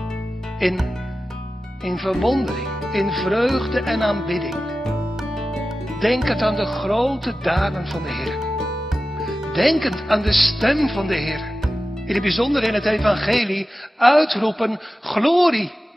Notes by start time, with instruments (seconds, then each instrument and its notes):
Already playing: analog synth bass A1, kora A2 A3 F#4 C#5 D5
0.10 kora A4
0.43 kora A3 B4
0.78 analog synth bass B1, kora B2, calabash thump, calabash click
0.96 kora B4
1.30 kora B3, calabash click
1.64 kora F#5
1.80 kora B3
1.97 kora D5
2.13 analog synth bass D2, kora D3, steel-string acoustic guitar F#4, calabash thump
2.32 kora F#4, calabash click
2.48 kora G4, steel-string acoustic guitar B4, calabash click
2.65 kora D4
2.81 kora D4, steel-string acoustic guitar A4
3.00 calabash click
3.15 kora D4 E4, steel-string acoustic guitar F#4
3.49 analog synth bass D2, kora F#4, steel-string acoustic guitar F#4, calabash thump, calabash click
3.67 kora D4
3.83 steel-string acoustic guitar E4, kora A4
4.01 kora D4, calabash click
4.35 kora A4
4.52 kora D4, steel-string acoustic guitar D4, calabash click
4.69 kora F#4
4.85 analog synth bass A1, kora A2, steel-string acoustic guitar E4, calabash thump
5.19 steel-string acoustic guitar D4, kora D5, calabash click
5.37 kora A3
5.53 steel-string acoustic guitar C#4, kora A4, calabash click
5.71 calabash click
5.81 steel-string acoustic guitar F#4
5.87 kora A3 B4, steel-string acoustic guitar E4
6.05 calabash click
6.21 analog synth bass B1, kora B2, steel-string acoustic guitar D4, calabash thump, calabash click
6.39 kora B4
6.55 kora F#5, calabash click
6.72 kora B3, calabash click
6.89 calabash click
7.07 kora F#5, calabash click
7.23 kora B3, calabash click
7.41 kora D5
7.56 analog synth bass D2, kora D3, steel-string acoustic guitar F#4, calabash thump
7.74 kora F#4, calabash click
7.90 kora B4, steel-string acoustic guitar B4, calabash click
8.08 kora D4
8.24 kora F#4, steel-string acoustic guitar A4
8.42 kora E4, calabash click
8.58 kora D4, steel-string acoustic guitar B4
8.92 analog synth bass D2, kora F#4, steel-string acoustic guitar A4, calabash thump, calabash click
9.20 steel-string acoustic guitar A4
9.26 kora G4, steel-string acoustic guitar G4
9.43 kora D4, calabash click
9.62 steel-string acoustic guitar F#4
9.77 kora G3
9.92 kora D4, calabash click
10.10 kora F#4
10.21 steel-string acoustic guitar F#4
10.27 analog synth bass A1, kora A2, steel-string acoustic guitar E4, calabash thump
10.44 kora C#5, calabash click
10.61 kora F#5, calabash click
10.79 kora A3
10.94 kora C#5
11.12 kora B4, calabash click
11.28 kora A3 A4
11.62 analog synth bass B1, kora B2, calabash thump, calabash click
11.97 kora E5
12.15 kora B3, calabash click
12.48 kora E5
12.65 kora B3, calabash click
12.83 kora D5
12.99 analog synth bass D2, kora D3, calabash thump
13.16 kora F#4, calabash click
13.33 steel-string acoustic guitar G4, kora B4, calabash click